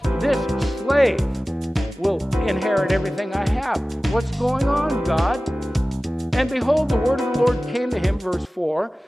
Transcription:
0.03 slap bass A1, grand piano C4 E4 G4 B4, kick, closed hi-hat, shaker
0.20 closed hi-hat, shaker
0.33 grand piano C4 E4 G4 B4, closed hi-hat, shaker
0.49 slap bass C2, closed hi-hat, shaker
0.61 kick, snare, closed hi-hat, shaker
0.77 closed hi-hat, shaker
0.90 slap bass D2, closed hi-hat
1.05 closed hi-hat, shaker
1.19 slap bass C2, kick, closed hi-hat, shaker
1.35 closed hi-hat, shaker
1.46 slap bass E2, closed hi-hat, shaker
1.61 closed hi-hat, shaker
1.76 slap bass A2, kick, snare, closed hi-hat, shaker
1.92 closed hi-hat, shaker
2.04 slap bass E2, closed hi-hat, shaker
2.20 slap bass C2, closed hi-hat, shaker
2.31 slap bass D2, grand piano C4 E4 F#4 B4, kick, closed hi-hat, shaker
2.48 closed hi-hat, shaker
2.61 grand piano C4 E4 F#4 B4, closed hi-hat, shaker
2.77 slap bass D3, closed hi-hat, shaker
2.89 slap bass D3, kick, snare, closed hi-hat, shaker
3.05 closed hi-hat, shaker
3.18 closed hi-hat
3.33 slap bass D2, closed hi-hat, shaker
3.46 kick, closed hi-hat, shaker
3.63 closed hi-hat, shaker
3.74 slap bass D2, closed hi-hat, shaker
3.90 closed hi-hat, shaker
4.04 slap bass C2, kick, snare, closed hi-hat, shaker
4.20 closed hi-hat, shaker
4.32 slap bass G1, open hi-hat, shaker
4.48 closed hi-hat, shaker
4.59 slap bass A1, grand piano C4 E4 G4 B4, kick, closed hi-hat, shaker
4.76 closed hi-hat, shaker
4.90 grand piano C4 E4 G4 B4, closed hi-hat, shaker
5.05 slap bass C2, closed hi-hat, shaker
5.17 kick, snare, closed hi-hat, shaker
5.34 closed hi-hat, shaker
5.46 slap bass D2, closed hi-hat
5.62 closed hi-hat, shaker
5.75 slap bass C2, kick, closed hi-hat, shaker
5.91 closed hi-hat, shaker
6.03 slap bass E2, closed hi-hat, shaker
6.19 closed hi-hat, shaker
6.33 slap bass A2, kick, snare, closed hi-hat, shaker
6.49 closed hi-hat, shaker
6.61 slap bass E2, closed hi-hat, shaker
6.77 slap bass C2, closed hi-hat, shaker
6.89 slap bass D2, grand piano C4 E4 F#4 B4, kick, closed hi-hat, shaker
7.05 closed hi-hat, shaker
7.18 grand piano C4 E4 F#4 B4, closed hi-hat, shaker
7.34 slap bass D3, closed hi-hat, shaker
7.46 slap bass D3, kick, snare, closed hi-hat, shaker
7.63 closed hi-hat, shaker
7.75 closed hi-hat
7.91 slap bass D2, closed hi-hat, shaker
8.04 kick, closed hi-hat, shaker
8.20 closed hi-hat, shaker
8.32 slap bass D2, closed hi-hat, shaker

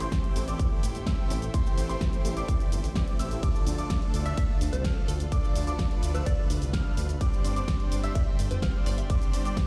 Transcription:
Already playing: analog synth pad A3 E4 G4 C5
0.00 supersaw synth E3 A3 C4 G4 C5, grand piano C6, closed hi-hat, shaker
0.12 kick, snare, closed hi-hat, shaker
0.24 closed hi-hat
0.36 detuned saw bass A1, open hi-hat, shaker
0.48 supersaw synth E3 A3 C4 G4 D5, grand piano D6, closed hi-hat, shaker
0.59 kick, closed hi-hat, shaker
0.83 detuned saw bass A1, open hi-hat, shaker
0.95 detuned saw bass G1, closed hi-hat, shaker
1.07 supersaw synth E3 A3 C4 G4 E5, grand piano E6, kick, snare, closed hi-hat, shaker
1.30 detuned saw bass A1, open hi-hat, shaker
1.42 closed hi-hat, shaker
1.54 supersaw synth E3 A3 C4 G4 C5, grand piano C6, kick, closed hi-hat, shaker
1.66 shaker
1.77 detuned saw bass A1, open hi-hat, shaker
1.89 supersaw synth E3 A3 C4 G4 C5, grand piano C6, closed hi-hat, shaker
2.01 kick, snare, closed hi-hat, shaker
2.13 closed hi-hat, shaker
2.25 detuned saw bass A1, open hi-hat, shaker
2.37 supersaw synth E3 A3 C4 G4 D5, grand piano D6, closed hi-hat, shaker
2.48 kick, closed hi-hat, shaker
2.60 closed hi-hat, shaker
2.72 detuned saw bass G1, open hi-hat, shaker
2.84 detuned saw bass A1, open hi-hat, shaker
2.96 supersaw synth E3 A3 C4 G4 D5, grand piano D6, kick, snare, closed hi-hat, shaker
3.08 closed hi-hat
3.19 detuned saw bass A1, supersaw synth E3 A3 C4 G4 E5, grand piano E6, open hi-hat, shaker
3.31 closed hi-hat, shaker
3.43 supersaw synth F3 A3 D4 A4 D5, analog synth pad D4 F4 A4, grand piano D6, kick, closed hi-hat, ride, shaker
3.55 shaker
3.67 detuned saw bass D2, open hi-hat, shaker
3.78 supersaw synth F3 A3 D4 A4 D5, grand piano D6, closed hi-hat, shaker
3.90 kick, snare, closed hi-hat, ride, shaker
4.02 closed hi-hat
4.14 detuned saw bass D2, open hi-hat, shaker
4.26 supersaw synth F3 A3 D4 A4 E5, synth pluck E5, grand piano E6, closed hi-hat, shaker
4.37 synth pluck E5, kick, closed hi-hat, ride, shaker
4.61 detuned saw bass D2, open hi-hat, shaker
4.73 detuned saw bass C2, synth pluck C5, closed hi-hat, shaker
4.84 supersaw synth F3 A3 D4 A4 F5, grand piano F6, kick, snare, closed hi-hat, ride, shaker
5.08 detuned saw bass D2, synth pluck A4, open hi-hat, shaker
5.20 closed hi-hat, shaker
5.32 supersaw synth F3 A3 D4 A4 D5, analog synth pad B4, grand piano D6, kick, closed hi-hat, ride, shaker
5.44 shaker
5.56 detuned saw bass D2, open hi-hat, shaker
5.67 supersaw synth F3 A3 D4 A4 D5, grand piano D6, closed hi-hat, shaker
5.79 kick, snare, closed hi-hat, ride, shaker
5.91 closed hi-hat
6.03 detuned saw bass D2, open hi-hat, shaker
6.15 supersaw synth F3 A3 D4 A4 E5, synth pluck C5, grand piano E6, closed hi-hat, shaker
6.26 synth pluck D5, kick, closed hi-hat, ride, shaker
6.50 detuned saw bass D2, open hi-hat, shaker
6.62 detuned saw bass C2, open hi-hat, shaker
6.73 supersaw synth F3 A3 D4 A4 F5, grand piano F6, kick, snare, closed hi-hat, ride, shaker
6.97 detuned saw bass D2, open hi-hat, shaker
7.09 closed hi-hat, shaker
7.21 supersaw synth G3 C4 D4 C5 D5, analog synth pad D4 G4 C5, grand piano D6, kick, closed hi-hat, ride, shaker
7.33 shaker
7.44 detuned saw bass G1, open hi-hat, shaker
7.56 supersaw synth G3 C4 D4 C5 D5, grand piano D6, closed hi-hat, shaker
7.68 kick, snare, closed hi-hat, ride, shaker
7.80 closed hi-hat
7.92 detuned saw bass G1, open hi-hat, shaker
8.04 supersaw synth G3 C4 D4 C5 E5, synth pluck E5, grand piano E6, closed hi-hat, shaker
8.15 synth pluck E5, kick, closed hi-hat, ride, shaker
8.39 detuned saw bass G1, open hi-hat, shaker
8.51 detuned saw bass F1, synth pluck C5, closed hi-hat, shaker
8.62 supersaw synth G3 C4 D4 C5 F5, grand piano F6, kick, snare, closed hi-hat, ride, shaker
8.86 detuned saw bass G1, synth pluck D5, open hi-hat, shaker
8.98 synth pluck E5, closed hi-hat, shaker
9.10 supersaw synth G3 C4 D4 C5 D5, grand piano D6, kick, closed hi-hat, ride, shaker
9.22 closed hi-hat, shaker
9.33 detuned saw bass G1, open hi-hat, shaker
9.45 supersaw synth G3 C4 D4 C5 D5, grand piano D6, closed hi-hat, shaker
9.57 kick, snare, closed hi-hat, ride, shaker

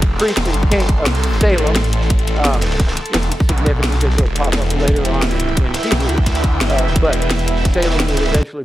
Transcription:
Already playing: detuned saw bass G1, analog synth pad A4 C6
0.02 detuned saw bass F1, kick, closed hi-hat, ride
0.19 snare, closed hi-hat, ride
0.28 snare, closed hi-hat, ride
0.37 detuned saw bass E1, snare, closed hi-hat, ride
0.45 snare, closed hi-hat, ride
0.53 detuned saw bass G1, closed hi-hat, ride
0.63 kick, ride
0.71 kick, snare, closed hi-hat, ride
0.80 snare, closed hi-hat, ride
0.88 kick, closed hi-hat, ride
1.06 detuned saw bass C2, snare, closed hi-hat, ride
1.15 snare, closed hi-hat
1.23 closed hi-hat, ride
1.32 snare
1.41 detuned saw bass A1, kick, closed hi-hat, ride
1.49 ride
1.58 detuned saw bass A1, closed hi-hat, ride
1.67 closed hi-hat
1.76 snare, closed hi-hat, ride
1.84 closed hi-hat
1.93 closed hi-hat, ride
2.01 snare
2.10 kick, closed hi-hat, ride
2.19 closed hi-hat
2.27 closed hi-hat, ride
2.36 ride
2.45 snare, closed hi-hat, ride
2.54 closed hi-hat, ride
2.61 snare, closed hi-hat, ride
2.71 snare, ride
2.80 kick, snare, closed hi-hat, ride
2.87 snare, ride
2.97 closed hi-hat, ride
3.06 closed hi-hat
3.14 detuned saw bass E1, snare, closed hi-hat, ride
3.23 closed hi-hat
3.32 closed hi-hat, ride
3.40 kick, ride
3.49 detuned saw bass B1, kick, closed hi-hat, ride
3.58 closed hi-hat
3.66 kick, closed hi-hat, ride
3.84 snare, closed hi-hat, ride
3.92 snare, closed hi-hat
4.00 closed hi-hat, ride
4.10 snare
4.18 detuned saw bass E1, analog synth pad E4, kick, closed hi-hat, ride
4.26 ride
4.32 detuned saw bass E1, analog synth pad G5, closed hi-hat, ride
4.40 analog synth pad B4
4.44 closed hi-hat
4.53 snare, closed hi-hat, ride
4.62 closed hi-hat
4.70 closed hi-hat, ride
4.78 snare
4.87 analog synth pad E5, kick, closed hi-hat, ride
4.96 closed hi-hat
5.05 closed hi-hat, ride
5.14 ride
5.22 snare, closed hi-hat, ride
5.31 closed hi-hat
5.39 closed hi-hat, ride
5.48 ride
5.57 kick, closed hi-hat, ride
5.74 snare, closed hi-hat, ride
5.83 snare, closed hi-hat, ride
5.92 detuned saw bass B1, snare, closed hi-hat, ride
6.00 snare, closed hi-hat, ride
6.09 detuned saw bass D2, closed hi-hat, ride
6.18 kick, ride
6.26 kick, snare, closed hi-hat, ride
6.35 snare, closed hi-hat, ride
6.44 kick, closed hi-hat, ride
6.61 detuned saw bass G1, snare, closed hi-hat, ride
6.70 snare, closed hi-hat
6.78 closed hi-hat, ride
6.87 snare
6.96 detuned saw bass E1, kick, closed hi-hat, ride
7.05 ride
7.12 detuned saw bass E1, closed hi-hat, ride
7.22 closed hi-hat
7.30 snare, closed hi-hat, ride
7.39 closed hi-hat
7.47 closed hi-hat, ride
7.56 snare
7.65 kick, closed hi-hat, ride
7.74 closed hi-hat
7.82 snare, closed hi-hat, ride
7.91 snare, ride
7.99 snare, closed hi-hat, ride
8.08 snare, closed hi-hat, ride
8.12 detuned saw bass D1
8.17 snare, closed hi-hat, ride
8.26 snare, ride
8.34 detuned saw bass C1, kick, snare, closed hi-hat, ride

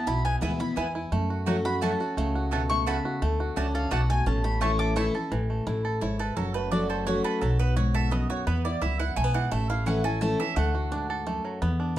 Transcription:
Already playing: five-string banjo B3
0.07 upright bass B1, steel-string acoustic guitar B2, five-string banjo E4, mandolin B5
0.25 five-string banjo B3, mandolin G#5
0.41 upright bass D2, steel-string acoustic guitar E3 G#3 B3 E4, mandolin B3 E4 B4 G#5, five-string banjo E4
0.59 steel-string acoustic guitar B3 E4, five-string banjo E4, mandolin B5
0.76 steel-string acoustic guitar E2, upright bass E2, mandolin B3 E4 B4 G#5, five-string banjo E4
0.95 five-string banjo E4
1.12 upright bass F#2, steel-string acoustic guitar F#2, five-string banjo A3
1.30 five-string banjo F#4
1.46 steel-string acoustic guitar F#3 A3 C#4 F#4, five-string banjo F#3, mandolin A3 F#4 C#5 F#5
1.65 steel-string acoustic guitar C#4 F#4, five-string banjo F#4, mandolin B5
1.81 steel-string acoustic guitar F#3 A3 C#4 F#4, mandolin A3 F#4 C#5 F#5 A5, five-string banjo A4
2.00 steel-string acoustic guitar C#4 F#4, five-string banjo F#4
2.17 upright bass C#2, steel-string acoustic guitar C#3, five-string banjo A3
2.35 five-string banjo F#4
2.51 steel-string acoustic guitar B2, mandolin A3 F#4 C#5 F#5, five-string banjo A4
2.70 five-string banjo A3, mandolin C#6
2.86 steel-string acoustic guitar C#3, mandolin A3 F#4 C#5 F#5 B5, five-string banjo A4
3.05 five-string banjo F#4
3.22 upright bass D2, steel-string acoustic guitar D3, five-string banjo A3
3.40 five-string banjo F#4
3.56 upright bass C#2, mandolin A3 F#4 D5 A5, steel-string acoustic guitar C#4, five-string banjo D4
3.75 five-string banjo A4, mandolin F5
3.91 upright bass B1, steel-string acoustic guitar B2, mandolin A3 F#4 D5 F#5 A5, five-string banjo F#4
4.10 five-string banjo A3, mandolin G#5
4.26 upright bass A1, steel-string acoustic guitar A2, five-string banjo C#4, mandolin A5
4.44 five-string banjo A3, mandolin B5
4.61 steel-string acoustic guitar E3 A3 C#4 E4, mandolin A3 E4 C#5 A5 C#6, five-string banjo C#4
4.79 five-string banjo A4, mandolin D6
4.96 steel-string acoustic guitar E3 A3 C#4 E4, mandolin A3 E4 C#5 A5 C#6, five-string banjo E4
5.14 steel-string acoustic guitar C#4 E4, five-string banjo A4
5.31 upright bass A1, steel-string acoustic guitar A2, five-string banjo E3
5.50 five-string banjo A3
5.67 upright bass A1, steel-string acoustic guitar A2, five-string banjo E4
5.85 five-string banjo A4
6.01 upright bass G#1, steel-string acoustic guitar G#2, five-string banjo E4, mandolin C#5
6.19 five-string banjo A4, mandolin B4
6.37 upright bass F#1, steel-string acoustic guitar F#2, five-string banjo F#3, mandolin A4
6.54 five-string banjo A3, mandolin B4
6.71 steel-string acoustic guitar F#3 A3 C#4 F#4, five-string banjo F#4, mandolin D5
6.90 five-string banjo A4, mandolin C5
7.06 steel-string acoustic guitar F#3 A3 C#4 F#4, five-string banjo F#4, mandolin C#5
7.24 five-string banjo A4, mandolin B4
7.41 upright bass B1, steel-string acoustic guitar B2, five-string banjo F#3, mandolin A4
7.59 five-string banjo B3, mandolin B4
7.76 steel-string acoustic guitar G#2, five-string banjo F#4, mandolin C#5
7.94 five-string banjo A4, mandolin E5
8.11 steel-string acoustic guitar F#2, five-string banjo B3, mandolin D#5
8.30 five-string banjo F#4, mandolin C#5
8.47 steel-string acoustic guitar E2, upright bass E2, five-string banjo B3, mandolin B4
8.65 five-string banjo E4, mandolin D5
8.82 upright bass C#2, steel-string acoustic guitar F#2, five-string banjo E4, mandolin E5
8.99 five-string banjo E4, mandolin F#5
9.16 upright bass B1, steel-string acoustic guitar G#2, five-string banjo A3, mandolin G#5
9.24 five-string banjo B3
9.34 five-string banjo E3, mandolin F#5
9.51 upright bass A1, steel-string acoustic guitar A2, five-string banjo A3, mandolin E5
9.70 five-string banjo E4, mandolin F5
9.86 steel-string acoustic guitar E3 A3 C#4 E4, five-string banjo C#4, mandolin F#5
10.04 steel-string acoustic guitar C#4 E4, five-string banjo A4, mandolin G#5
10.21 steel-string acoustic guitar E3 A3 C#4 E4, five-string banjo A3, mandolin A5
10.39 five-string banjo E3, steel-string acoustic guitar C#4 E4, mandolin E5
10.56 upright bass D2, steel-string acoustic guitar D3, five-string banjo A3, mandolin F#5
10.75 five-string banjo F#4
10.92 steel-string acoustic guitar G#2, five-string banjo D4
11.10 five-string banjo A4
11.26 steel-string acoustic guitar F#2, five-string banjo A3
11.45 five-string banjo F#3
11.62 steel-string acoustic guitar E2, upright bass E2, five-string banjo B3
11.80 five-string banjo D4

